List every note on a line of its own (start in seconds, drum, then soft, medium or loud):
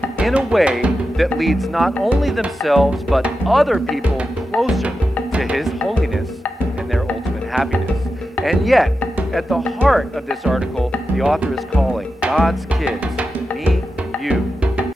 0.03 bombo rim medium
0.03 djembe slap medium
0.03 high conga medium
0.18 bombo rim soft
0.18 bombo low medium
0.18 cowbell medium
0.18 djembe slap medium
0.18 djembe bass medium
0.18 low conga medium
0.35 bombo rim soft
0.35 djembe slap medium
0.35 djembe tone medium
0.35 high conga medium
0.51 cowbell soft
0.51 djembe tone medium
0.67 bombo rim medium
0.67 djembe slap loud
0.67 djembe slap soft
0.83 cowbell soft
0.83 djembe slap medium
0.83 djembe tone medium
0.83 high conga medium
0.83 djembe bass medium
0.83 low conga medium
1.00 djembe tone medium
1.15 bombo rim soft
1.15 bombo low medium
1.15 cowbell soft
1.15 high conga soft
1.31 bombo rim medium
1.31 cowbell soft
1.31 djembe slap soft
1.31 high conga medium
1.31 djembe tone medium
1.47 djembe slap medium
1.47 low conga medium
1.47 djembe bass medium
1.64 cowbell soft
1.64 high conga soft
1.80 djembe tone medium
1.80 high conga medium
1.96 bombo rim medium
1.96 cowbell soft
1.96 high conga soft
2.12 bombo rim soft
2.12 bombo low medium
2.12 cowbell medium
2.12 djembe slap medium
2.12 djembe tone medium
2.12 low conga medium
2.12 djembe bass medium
2.28 bombo rim soft
2.28 djembe tone medium
2.28 high conga medium
2.44 cowbell soft
2.44 djembe slap medium
2.60 bombo rim medium
2.60 djembe slap soft
2.76 cowbell soft
2.76 djembe slap medium
2.76 high conga medium
2.76 djembe tone medium
2.76 low conga medium
2.76 djembe bass medium
2.92 djembe tone medium
3.08 bombo rim soft
3.08 bombo low medium
3.08 cowbell soft
3.08 djembe tone medium
3.08 high conga soft
3.24 bombo rim medium
3.24 cowbell medium
3.24 djembe slap medium
3.24 djembe slap soft
3.24 djembe tone medium
3.24 high conga medium
3.40 djembe slap medium
3.40 djembe bass medium
3.40 low conga medium
3.56 cowbell soft
3.56 high conga soft
3.73 djembe tone medium
3.73 high conga medium
3.89 bombo rim medium
3.89 cowbell medium
3.89 high conga soft
4.04 bombo rim soft
4.04 bombo low medium
4.04 cowbell medium
4.04 djembe slap medium
4.04 djembe bass medium
4.04 low conga medium
4.20 djembe slap medium
4.20 djembe tone medium
4.20 high conga medium
4.37 cowbell soft
4.37 djembe tone medium
4.52 bombo rim medium
4.52 djembe slap soft
4.69 cowbell soft
4.69 djembe slap medium
4.69 djembe tone medium
4.69 high conga medium
4.69 djembe bass medium
4.69 low conga medium
4.85 djembe slap medium
5.00 bombo rim soft
5.00 bombo low medium
5.00 cowbell soft
5.00 djembe tone medium
5.00 high conga soft
5.16 bombo rim medium
5.16 cowbell soft
5.16 djembe slap soft
5.16 djembe tone medium
5.16 high conga soft
5.32 djembe slap medium
5.32 djembe bass medium
5.32 low conga medium
5.34 djembe slap medium
5.49 cowbell medium
5.49 djembe slap medium
5.49 high conga soft
5.64 djembe tone medium
5.64 high conga medium
5.66 djembe tone medium
5.81 bombo rim medium
5.81 cowbell soft
5.81 high conga soft
5.96 bombo low loud
5.96 cowbell medium
5.96 djembe slap medium
5.96 djembe bass medium
5.96 low conga medium
6.12 djembe tone medium
6.12 high conga medium
6.12 djembe bass medium
6.29 cowbell soft
6.29 high conga soft
6.45 bombo rim medium
6.60 cowbell soft
6.60 djembe slap medium
6.60 djembe tone medium
6.60 high conga medium
6.60 djembe bass medium
6.60 low conga medium
6.78 bombo rim soft
6.78 djembe tone medium
6.93 bombo low medium
6.93 cowbell soft
6.93 high conga soft
6.93 djembe bass loud
7.09 bombo rim medium
7.09 cowbell soft
7.09 djembe tone medium
7.09 high conga medium
7.25 djembe slap medium
7.25 djembe bass medium
7.25 low conga medium
7.41 cowbell soft
7.57 djembe slap soft
7.57 djembe tone medium
7.57 high conga medium
7.73 bombo rim medium
7.73 cowbell soft
7.73 djembe bass loud
7.88 bombo rim soft
7.88 bombo low loud
7.88 cowbell medium
7.88 djembe slap medium
7.88 low conga medium
7.88 djembe bass medium
8.05 bombo rim soft
8.05 high conga medium
8.05 djembe tone medium
8.21 cowbell soft
8.38 bombo rim medium
8.38 djembe tone medium
8.53 cowbell soft
8.53 djembe slap medium
8.53 high conga medium
8.53 djembe tone medium
8.53 low conga medium
8.53 djembe bass medium
8.86 bombo rim soft
8.86 bombo low medium
8.86 cowbell soft
8.86 high conga soft
9.01 bombo rim medium
9.01 cowbell soft
9.01 djembe slap soft
9.01 high conga medium
9.01 djembe tone medium
9.18 djembe slap medium
9.18 djembe tone medium
9.18 low conga medium
9.18 djembe bass medium
9.34 cowbell medium
9.34 high conga soft
9.50 djembe tone medium
9.50 high conga medium
9.65 bombo rim medium
9.65 cowbell soft
9.65 high conga soft
9.81 bombo rim soft
9.81 bombo low medium
9.81 cowbell medium
9.81 djembe slap medium
9.81 low conga medium
9.81 djembe bass medium
9.97 bombo rim soft
9.97 high conga medium
9.97 djembe tone medium
10.14 cowbell soft
10.30 bombo rim medium
10.30 djembe slap soft
10.45 cowbell soft
10.45 high conga medium
10.45 djembe tone medium
10.45 low conga medium
10.45 djembe bass medium
10.62 djembe tone medium
10.77 bombo rim soft
10.77 bombo low medium
10.77 cowbell soft
10.77 high conga soft
10.93 bombo rim medium
10.93 cowbell soft
10.93 djembe slap soft
10.93 djembe tone medium
10.93 high conga medium
11.09 djembe slap medium
11.09 low conga medium
11.09 djembe bass medium
11.25 cowbell soft
11.25 djembe tone medium
11.25 high conga soft
11.42 djembe tone medium
11.42 high conga medium
11.57 bombo rim medium
11.57 cowbell soft
11.57 high conga soft
11.73 bombo rim soft
11.73 bombo low medium
11.73 cowbell medium
11.73 djembe slap medium
11.73 low conga medium
11.73 djembe bass medium
11.90 bombo rim soft
11.90 high conga medium
11.90 djembe tone medium
12.05 cowbell soft
12.22 bombo rim medium
12.22 djembe slap loud
12.37 cowbell soft
12.37 djembe slap medium
12.37 high conga medium
12.37 djembe tone medium
12.37 low conga medium
12.37 djembe bass medium
12.70 bombo rim soft
12.70 bombo low medium
12.70 cowbell soft
12.70 djembe slap medium
12.70 high conga soft
12.85 bombo rim medium
12.85 cowbell soft
12.85 djembe slap soft
12.85 djembe slap medium
12.85 high conga medium
12.85 djembe tone soft
13.02 djembe slap medium
13.02 low conga medium
13.02 djembe bass medium
13.18 cowbell soft
13.18 djembe slap medium
13.18 high conga soft
13.35 djembe tone medium
13.35 high conga medium
13.50 bombo rim medium
13.50 cowbell soft
13.50 high conga soft
13.66 bombo rim soft
13.66 bombo low loud
13.66 cowbell medium
13.66 djembe slap medium
13.66 djembe tone medium
13.66 high conga soft
13.66 low conga medium
13.66 djembe bass medium
13.83 bombo rim soft
13.83 djembe tone medium
13.98 cowbell soft
13.98 djembe tone loud
14.14 bombo rim medium
14.30 cowbell medium
14.30 djembe slap medium
14.30 djembe tone loud
14.30 djembe tone medium
14.30 high conga medium
14.30 djembe bass medium
14.30 low conga medium
14.47 djembe slap soft
14.62 bombo low medium
14.62 cowbell soft
14.62 djembe tone loud
14.78 bombo rim medium
14.78 cowbell soft
14.78 djembe tone loud
14.78 djembe tone medium
14.78 high conga soft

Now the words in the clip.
in a way that leads not only themselves, but other people closer to his holiness and their ultimate happiness. And yet, at the heart of this article, the author is calling God's kids me and you,